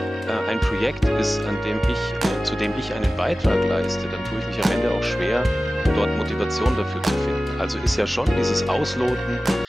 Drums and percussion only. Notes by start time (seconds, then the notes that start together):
0.22 ride
0.62 kick, ride
1.02 kick, ride
1.42 ride
1.83 kick, ride
2.22 snare, clap, ride
2.64 ride
3.04 kick, ride
3.44 kick, ride
3.84 ride
4.25 ride
4.64 snare, clap, ride
5.05 ride
5.45 kick, ride
5.85 kick, ride
6.25 ride
6.66 kick, snare, ride
7.05 snare, clap, ride
7.47 ride
7.86 kick, ride
8.26 kick, ride
8.66 ride
9.08 ride
9.47 snare, clap, ride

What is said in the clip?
äh, ein Projekt ist, an dem ich einen, zu dem ich einen Beitrag leiste, dann tue ich mich am Ende auch schwer, dort Motivation dafür zu finden. Also ist ja schon dieses Ausloten